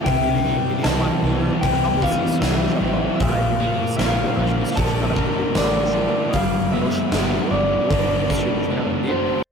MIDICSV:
0, 0, Header, 1, 7, 480
1, 0, Start_track
1, 0, Tempo, 784314
1, 37, Time_signature, 4, 2, 24, 8
1, 5770, End_track
2, 0, Start_track
2, 0, Title_t, "Clean electric guitar"
2, 0, Program_c, 0, 27
2, 27, Note_on_c, 0, 79, 81
2, 509, Note_off_c, 0, 79, 0
2, 511, Note_on_c, 0, 81, 97
2, 984, Note_off_c, 0, 81, 0
2, 986, Note_on_c, 0, 79, 90
2, 1239, Note_off_c, 0, 79, 0
2, 1241, Note_on_c, 0, 77, 87
2, 1471, Note_off_c, 0, 77, 0
2, 1473, Note_on_c, 0, 76, 73
2, 1932, Note_off_c, 0, 76, 0
2, 1935, Note_on_c, 0, 76, 75
2, 2002, Note_off_c, 0, 76, 0
2, 2002, Note_on_c, 0, 77, 75
2, 2421, Note_off_c, 0, 77, 0
2, 2428, Note_on_c, 0, 77, 80
2, 2909, Note_off_c, 0, 77, 0
2, 2911, Note_on_c, 0, 81, 80
2, 3400, Note_off_c, 0, 81, 0
2, 3403, Note_on_c, 0, 74, 72
2, 3856, Note_off_c, 0, 74, 0
2, 3880, Note_on_c, 0, 77, 72
2, 4110, Note_off_c, 0, 77, 0
2, 4112, Note_on_c, 0, 76, 82
2, 4594, Note_off_c, 0, 76, 0
2, 4596, Note_on_c, 0, 74, 70
2, 5531, Note_off_c, 0, 74, 0
2, 5560, Note_on_c, 0, 72, 69
2, 5770, Note_off_c, 0, 72, 0
2, 5770, End_track
3, 0, Start_track
3, 0, Title_t, "Distorted electric guitar"
3, 0, Program_c, 1, 30
3, 37, Note_on_c, 1, 48, 68
3, 270, Note_on_c, 1, 55, 62
3, 515, Note_on_c, 1, 64, 60
3, 747, Note_on_c, 1, 60, 57
3, 995, Note_on_c, 1, 72, 76
3, 1224, Note_off_c, 1, 60, 0
3, 1232, Note_on_c, 1, 60, 58
3, 1239, Note_off_c, 1, 48, 0
3, 1468, Note_off_c, 1, 55, 0
3, 1475, Note_on_c, 1, 55, 67
3, 1704, Note_off_c, 1, 64, 0
3, 1711, Note_on_c, 1, 64, 66
3, 1955, Note_off_c, 1, 60, 0
3, 1955, Note_off_c, 1, 64, 0
3, 1957, Note_off_c, 1, 55, 0
3, 1957, Note_off_c, 1, 72, 0
3, 1965, Note_on_c, 1, 46, 71
3, 2201, Note_on_c, 1, 58, 58
3, 2442, Note_on_c, 1, 65, 67
3, 2682, Note_on_c, 1, 62, 59
3, 2922, Note_on_c, 1, 70, 76
3, 3161, Note_off_c, 1, 46, 0
3, 3167, Note_off_c, 1, 62, 0
3, 3170, Note_on_c, 1, 62, 65
3, 3396, Note_off_c, 1, 58, 0
3, 3403, Note_on_c, 1, 58, 65
3, 3632, Note_off_c, 1, 65, 0
3, 3640, Note_on_c, 1, 65, 69
3, 3879, Note_off_c, 1, 65, 0
3, 3880, Note_off_c, 1, 58, 0
3, 3880, Note_off_c, 1, 70, 0
3, 3883, Note_on_c, 1, 55, 68
3, 4116, Note_on_c, 1, 57, 62
3, 4359, Note_on_c, 1, 67, 57
3, 4595, Note_off_c, 1, 62, 0
3, 4597, Note_on_c, 1, 62, 63
3, 4845, Note_on_c, 1, 71, 76
3, 5078, Note_off_c, 1, 62, 0
3, 5079, Note_off_c, 1, 55, 0
3, 5086, Note_on_c, 1, 62, 64
3, 5315, Note_off_c, 1, 57, 0
3, 5322, Note_on_c, 1, 57, 63
3, 5545, Note_off_c, 1, 67, 0
3, 5553, Note_on_c, 1, 67, 68
3, 5770, Note_off_c, 1, 57, 0
3, 5770, Note_off_c, 1, 62, 0
3, 5770, Note_off_c, 1, 67, 0
3, 5770, Note_off_c, 1, 71, 0
3, 5770, End_track
4, 0, Start_track
4, 0, Title_t, "Twelve-string acoustic guitar"
4, 0, Program_c, 2, 25
4, 40, Note_on_c, 2, 52, 69
4, 273, Note_off_c, 2, 52, 0
4, 281, Note_on_c, 2, 52, 64
4, 521, Note_on_c, 2, 60, 71
4, 752, Note_off_c, 2, 52, 0
4, 759, Note_on_c, 2, 52, 66
4, 997, Note_off_c, 2, 60, 0
4, 1004, Note_on_c, 2, 60, 67
4, 1242, Note_on_c, 2, 67, 70
4, 1477, Note_on_c, 2, 64, 67
4, 1713, Note_off_c, 2, 52, 0
4, 1720, Note_on_c, 2, 52, 64
4, 1958, Note_off_c, 2, 52, 0
4, 1958, Note_off_c, 2, 64, 0
4, 1960, Note_off_c, 2, 67, 0
4, 1961, Note_on_c, 2, 53, 75
4, 1962, Note_off_c, 2, 60, 0
4, 2195, Note_off_c, 2, 53, 0
4, 2202, Note_on_c, 2, 53, 60
4, 2438, Note_on_c, 2, 58, 71
4, 2672, Note_off_c, 2, 53, 0
4, 2680, Note_on_c, 2, 53, 66
4, 2910, Note_off_c, 2, 58, 0
4, 2918, Note_on_c, 2, 58, 71
4, 3156, Note_on_c, 2, 70, 71
4, 3397, Note_on_c, 2, 62, 70
4, 3627, Note_off_c, 2, 53, 0
4, 3634, Note_on_c, 2, 53, 65
4, 3875, Note_off_c, 2, 58, 0
4, 3876, Note_off_c, 2, 53, 0
4, 3877, Note_off_c, 2, 70, 0
4, 3877, Note_on_c, 2, 59, 70
4, 4114, Note_off_c, 2, 59, 0
4, 4121, Note_on_c, 2, 59, 63
4, 4352, Note_off_c, 2, 59, 0
4, 4360, Note_on_c, 2, 59, 67
4, 5079, Note_on_c, 2, 69, 70
4, 5322, Note_off_c, 2, 62, 0
4, 5324, Note_on_c, 2, 62, 65
4, 5557, Note_off_c, 2, 59, 0
4, 5770, Note_off_c, 2, 62, 0
4, 5770, Note_off_c, 2, 69, 0
4, 5770, End_track
5, 0, Start_track
5, 0, Title_t, "Overdriven electric guitar"
5, 0, Program_c, 3, 29
5, 37, Note_on_c, 3, 48, 67
5, 274, Note_on_c, 3, 55, 62
5, 521, Note_on_c, 3, 52, 68
5, 758, Note_off_c, 3, 55, 0
5, 766, Note_on_c, 3, 55, 68
5, 1003, Note_on_c, 3, 60, 68
5, 1236, Note_off_c, 3, 52, 0
5, 1239, Note_off_c, 3, 48, 0
5, 1243, Note_on_c, 3, 52, 69
5, 1476, Note_off_c, 3, 55, 0
5, 1483, Note_on_c, 3, 55, 66
5, 1725, Note_off_c, 3, 60, 0
5, 1733, Note_on_c, 3, 60, 62
5, 1961, Note_off_c, 3, 52, 0
5, 1961, Note_off_c, 3, 55, 0
5, 1964, Note_on_c, 3, 46, 66
5, 1966, Note_off_c, 3, 60, 0
5, 2199, Note_on_c, 3, 58, 62
5, 2442, Note_on_c, 3, 50, 70
5, 2670, Note_off_c, 3, 58, 0
5, 2678, Note_on_c, 3, 58, 66
5, 2918, Note_on_c, 3, 62, 61
5, 3141, Note_off_c, 3, 50, 0
5, 3148, Note_on_c, 3, 50, 73
5, 3161, Note_off_c, 3, 46, 0
5, 3385, Note_off_c, 3, 58, 0
5, 3392, Note_on_c, 3, 58, 64
5, 3627, Note_off_c, 3, 62, 0
5, 3630, Note_on_c, 3, 62, 60
5, 3873, Note_off_c, 3, 50, 0
5, 3875, Note_off_c, 3, 58, 0
5, 3878, Note_on_c, 3, 55, 70
5, 4125, Note_on_c, 3, 59, 65
5, 4354, Note_off_c, 3, 55, 0
5, 4361, Note_on_c, 3, 55, 68
5, 4598, Note_off_c, 3, 59, 0
5, 4606, Note_on_c, 3, 59, 62
5, 4840, Note_off_c, 3, 62, 0
5, 4843, Note_on_c, 3, 62, 62
5, 5074, Note_off_c, 3, 55, 0
5, 5082, Note_on_c, 3, 55, 72
5, 5318, Note_off_c, 3, 59, 0
5, 5325, Note_on_c, 3, 59, 67
5, 5554, Note_off_c, 3, 62, 0
5, 5562, Note_on_c, 3, 62, 64
5, 5770, Note_off_c, 3, 55, 0
5, 5770, Note_off_c, 3, 59, 0
5, 5770, Note_off_c, 3, 62, 0
5, 5770, End_track
6, 0, Start_track
6, 0, Title_t, "Fingered electric bass"
6, 0, Program_c, 4, 33
6, 37, Note_on_c, 4, 36, 76
6, 341, Note_off_c, 4, 36, 0
6, 519, Note_on_c, 4, 36, 81
6, 671, Note_off_c, 4, 36, 0
6, 751, Note_on_c, 4, 36, 80
6, 905, Note_off_c, 4, 36, 0
6, 998, Note_on_c, 4, 36, 81
6, 1303, Note_off_c, 4, 36, 0
6, 1478, Note_on_c, 4, 36, 78
6, 1630, Note_off_c, 4, 36, 0
6, 1717, Note_on_c, 4, 33, 82
6, 1870, Note_off_c, 4, 33, 0
6, 1962, Note_on_c, 4, 34, 80
6, 2266, Note_off_c, 4, 34, 0
6, 2439, Note_on_c, 4, 34, 82
6, 2591, Note_off_c, 4, 34, 0
6, 2676, Note_on_c, 4, 34, 86
6, 2829, Note_off_c, 4, 34, 0
6, 2924, Note_on_c, 4, 34, 77
6, 3226, Note_off_c, 4, 34, 0
6, 3397, Note_on_c, 4, 33, 87
6, 3702, Note_off_c, 4, 33, 0
6, 3883, Note_on_c, 4, 31, 78
6, 4185, Note_off_c, 4, 31, 0
6, 4355, Note_on_c, 4, 31, 84
6, 4508, Note_off_c, 4, 31, 0
6, 4595, Note_on_c, 4, 31, 87
6, 4748, Note_off_c, 4, 31, 0
6, 4838, Note_on_c, 4, 31, 85
6, 5142, Note_off_c, 4, 31, 0
6, 5770, End_track
7, 0, Start_track
7, 0, Title_t, "Drums"
7, 35, Note_on_c, 9, 46, 53
7, 37, Note_on_c, 9, 36, 106
7, 97, Note_off_c, 9, 46, 0
7, 99, Note_off_c, 9, 36, 0
7, 514, Note_on_c, 9, 46, 45
7, 515, Note_on_c, 9, 38, 101
7, 575, Note_off_c, 9, 46, 0
7, 577, Note_off_c, 9, 38, 0
7, 996, Note_on_c, 9, 46, 54
7, 999, Note_on_c, 9, 36, 105
7, 1057, Note_off_c, 9, 46, 0
7, 1060, Note_off_c, 9, 36, 0
7, 1237, Note_on_c, 9, 36, 80
7, 1299, Note_off_c, 9, 36, 0
7, 1479, Note_on_c, 9, 46, 45
7, 1480, Note_on_c, 9, 38, 102
7, 1540, Note_off_c, 9, 46, 0
7, 1541, Note_off_c, 9, 38, 0
7, 1958, Note_on_c, 9, 46, 55
7, 1961, Note_on_c, 9, 36, 109
7, 2019, Note_off_c, 9, 46, 0
7, 2022, Note_off_c, 9, 36, 0
7, 2442, Note_on_c, 9, 46, 46
7, 2444, Note_on_c, 9, 38, 91
7, 2504, Note_off_c, 9, 46, 0
7, 2505, Note_off_c, 9, 38, 0
7, 2917, Note_on_c, 9, 46, 59
7, 2921, Note_on_c, 9, 36, 107
7, 2979, Note_off_c, 9, 46, 0
7, 2982, Note_off_c, 9, 36, 0
7, 3161, Note_on_c, 9, 36, 78
7, 3222, Note_off_c, 9, 36, 0
7, 3397, Note_on_c, 9, 46, 54
7, 3398, Note_on_c, 9, 38, 106
7, 3458, Note_off_c, 9, 46, 0
7, 3459, Note_off_c, 9, 38, 0
7, 3874, Note_on_c, 9, 46, 56
7, 3878, Note_on_c, 9, 36, 103
7, 3935, Note_off_c, 9, 46, 0
7, 3940, Note_off_c, 9, 36, 0
7, 4357, Note_on_c, 9, 46, 45
7, 4358, Note_on_c, 9, 38, 93
7, 4418, Note_off_c, 9, 46, 0
7, 4419, Note_off_c, 9, 38, 0
7, 4838, Note_on_c, 9, 36, 104
7, 4839, Note_on_c, 9, 46, 54
7, 4899, Note_off_c, 9, 36, 0
7, 4900, Note_off_c, 9, 46, 0
7, 5080, Note_on_c, 9, 36, 87
7, 5141, Note_off_c, 9, 36, 0
7, 5770, End_track
0, 0, End_of_file